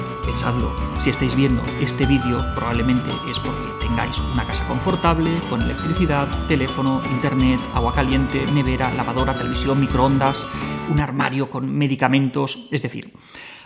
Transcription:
Already playing: overdriven electric guitar B2 F#3 B3 D4, clean electric guitar D3 A4, glockenspiel C#6
0.06 ride
0.16 glockenspiel C#6
0.23 picked electric bass B1, overdriven electric guitar B2 F#3 B3 D4, clean electric guitar B4, kick, ride
0.28 glockenspiel B5
0.43 clean electric guitar C#5, snare, ride
0.59 picked electric bass F#2, clean electric guitar B4, glockenspiel D6, kick, ride
0.78 picked electric bass D2, overdriven electric guitar B2 F#3 B3 D4, kick, ride
0.96 clean electric guitar F#4, glockenspiel F#6, kick, ride
1.13 overdriven electric guitar B2 F#3 B3 D4, clean electric guitar A4, ride
1.20 picked electric bass B1
1.31 clean electric guitar B4, snare, ride
1.49 picked electric bass B1, kick, snare, ride
1.65 overdriven electric guitar B2 F#3 B3 D4, picked electric bass B2, clean electric guitar A4, snare, ride
1.84 clean electric guitar B4, ride
2.03 picked electric bass G1, overdriven electric guitar D3 G3 A#3 D4, clean electric guitar G5, glockenspiel F#6, kick, crash
2.19 picked electric bass E2, glockenspiel E6, ride
2.23 snare
2.39 clean electric guitar D5, kick, ride
2.47 picked electric bass E1
2.56 overdriven electric guitar D3 G3 A#3 D4, clean electric guitar A#4, ride
2.65 picked electric bass G1
2.74 picked electric bass D2, clean electric guitar D5, glockenspiel D6, kick, snare, ride
2.91 picked electric bass D2, overdriven electric guitar D3 G3 A#3 D4, snare, ride
3.09 clean electric guitar A#4, snare, ride
3.13 glockenspiel C#6
3.27 clean electric guitar D5, snare, ride
3.36 picked electric bass G1
3.44 picked electric bass G1, overdriven electric guitar D3 G3 A#3 D4, clean electric guitar A4, snare, ride
3.64 ride
3.80 picked electric bass G1, overdriven electric guitar D3 G3 A#3 D4, clean electric guitar A#4, kick, ride
3.86 glockenspiel A#5
3.99 clean electric guitar D5, ride
4.17 picked electric bass D2, clean electric guitar A#4, glockenspiel D6, kick, ride
4.35 picked electric bass A#1, overdriven electric guitar D3 G3 A#3 D4, kick, ride
4.53 clean electric guitar G4, glockenspiel F#6, kick, snare, ride
4.71 overdriven electric guitar D3 G3 A#3 D4, clean electric guitar A4, snare, ride
4.79 picked electric bass G1
4.88 clean electric guitar A#4, snare, ride
5.07 picked electric bass G1, kick, ride
5.23 picked electric bass G2, overdriven electric guitar D3 G3 A#3 D4, clean electric guitar A4, snare, ride
5.42 clean electric guitar A#4, snare, ride
5.59 picked electric bass A1, overdriven electric guitar E3 G3 C#4 E4, clean electric guitar E5, glockenspiel F#6, kick, crash
5.78 picked electric bass F#2, glockenspiel E6, ride
5.96 clean electric guitar C#5, kick, ride
6.06 picked electric bass G1
6.15 overdriven electric guitar E3 G3 C#4 E4, clean electric guitar B4, snare, ride
6.24 picked electric bass A1
6.31 picked electric bass E2, clean electric guitar D5, glockenspiel D6, kick, ride
6.49 picked electric bass E2, overdriven electric guitar E3 G3 C#4 E4, snare, ride
6.60 glockenspiel D6
6.67 clean electric guitar B4, glockenspiel C#6, snare, ride
6.86 clean electric guitar D5, ride
6.95 picked electric bass A1
7.03 picked electric bass A1, overdriven electric guitar E3 G3 C#4 E4, clean electric guitar A4, snare, ride
7.22 ride
7.39 picked electric bass A1, overdriven electric guitar E3 G3 C#4 E4, clean electric guitar B4, glockenspiel B5, kick, ride
7.58 clean electric guitar C#5, snare, ride
7.76 picked electric bass E2, clean electric guitar B4, glockenspiel D6, kick, ride
7.93 picked electric bass D2, overdriven electric guitar E3 G3 C#4 E4, kick, ride
8.12 clean electric guitar F#4, glockenspiel F#6, kick, snare, ride
8.28 overdriven electric guitar E3 G3 C#4 E4, clean electric guitar A4, snare, ride
8.38 picked electric bass A1
8.47 clean electric guitar B4, snare, ride
8.65 picked electric bass A1, kick, ride
8.82 picked electric bass A1, overdriven electric guitar E3 G3 C#4 E4, clean electric guitar A4, snare, ride
9.01 clean electric guitar B4, snare, ride
9.18 picked electric bass D2, overdriven electric guitar D3 A3 D4 F#4, clean electric guitar E5, glockenspiel F#6, kick, crash
9.35 picked electric bass B2, glockenspiel E6, ride
9.54 clean electric guitar C#5, kick, ride
9.62 picked electric bass C#2
9.71 overdriven electric guitar D3 A3 D4 F#4, clean electric guitar A4, snare, ride
9.81 picked electric bass D2
9.90 picked electric bass A1, clean electric guitar C#4, glockenspiel D6, kick, ride
10.07 picked electric bass A1, overdriven electric guitar D3 A3 D4 F#4, ride
10.25 clean electric guitar A4, glockenspiel D6, snare, ride
10.43 clean electric guitar C#5, snare, ride
10.54 picked electric bass D2
10.61 picked electric bass D2, overdriven electric guitar D3 A3 D4 F#4, clean electric guitar A4, snare, ride
10.78 ride
10.97 ride

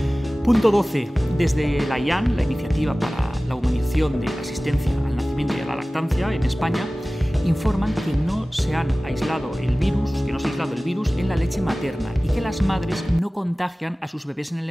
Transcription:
Already playing: upright bass C#2, grand piano C#3 C#4 E4 G#4
0.22 grand piano C#3 C#4 E4 G#4, closed hi-hat
0.42 upright bass C#2
0.53 cross-stick, snare, closed hi-hat
0.74 closed hi-hat
0.86 closed hi-hat
1.15 upright bass B1, grand piano B2 B3 D4 A4, kick, closed hi-hat
1.47 kick, closed hi-hat
1.63 upright bass A1, grand piano B2 B3 D4 A4
1.79 cross-stick, snare, closed hi-hat
1.97 muted upright bass stroke
2.09 upright bass A1, closed hi-hat
2.26 kick
2.39 upright bass E2, grand piano E3 B3 D4 A4, kick, closed hi-hat
2.70 upright bass A1, kick, closed hi-hat
3.00 cross-stick, snare, closed hi-hat
3.19 kick, closed hi-hat
3.33 upright bass B1, closed hi-hat
3.62 upright bass B1, grand piano B2 B3 D4 A4, kick, closed hi-hat
3.94 kick, closed hi-hat
4.12 upright bass A1, grand piano B2 B3 D4 A4
4.27 cross-stick, snare, closed hi-hat
4.44 muted upright bass stroke
4.57 upright bass B1, open hi-hat
4.73 kick
4.85 upright bass C#2, grand piano C#3 C#4 E4 G#4, kick, closed hi-hat
5.17 grand piano C#3 C#4 E4 G#4, closed hi-hat
5.37 upright bass C#2
5.48 cross-stick, snare, closed hi-hat
5.81 closed hi-hat
6.10 upright bass B1, grand piano B2 B3 D4 A4, kick, closed hi-hat
6.42 kick, closed hi-hat
6.58 upright bass A1, grand piano B2 B3 D4 A4
6.74 cross-stick, snare, closed hi-hat
6.92 muted upright bass stroke
7.04 upright bass A1, closed hi-hat
7.21 kick
7.34 upright bass E2, grand piano E3 B3 D4 A4, kick, closed hi-hat
7.66 upright bass A1, kick, closed hi-hat
7.85 snare
7.96 cross-stick, snare, closed hi-hat
8.14 kick
8.28 upright bass B1, closed hi-hat
8.58 upright bass B1, grand piano B2 B3 D4 A4, kick, closed hi-hat
8.89 kick, closed hi-hat
9.07 upright bass A1, grand piano B2 B3 D4 A4
9.22 cross-stick, snare, closed hi-hat
9.39 muted upright bass stroke
9.52 upright bass B1, closed hi-hat
9.69 kick
9.80 upright bass C#2, grand piano C#3 C#4 E4 G#4, kick, closed hi-hat
10.12 grand piano C#3 C#4 E4 G#4, closed hi-hat
10.32 upright bass C#2
10.43 cross-stick, snare, closed hi-hat
10.64 closed hi-hat
10.76 closed hi-hat
11.05 upright bass B1, grand piano B2 B3 D4 A4, kick, closed hi-hat
11.37 kick, closed hi-hat
11.52 upright bass A1, grand piano B2 B3 D4 A4
11.69 cross-stick, snare, closed hi-hat
11.87 muted upright bass stroke
11.99 upright bass A1, closed hi-hat
12.16 kick
12.29 upright bass E2, grand piano E3 B3 D4 A4, kick, closed hi-hat
12.60 upright bass A1, kick, closed hi-hat
12.90 cross-stick, snare, closed hi-hat
13.09 kick

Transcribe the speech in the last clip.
Punto 12. Desde la IAN, la Iniciativa para la Humanización de la Asistencia al Nacimiento y a la Lactancia en España, informan que no se han aislado el virus, que no se ha aislado el virus en la leche materna y que las madres no contagian a sus bebés en el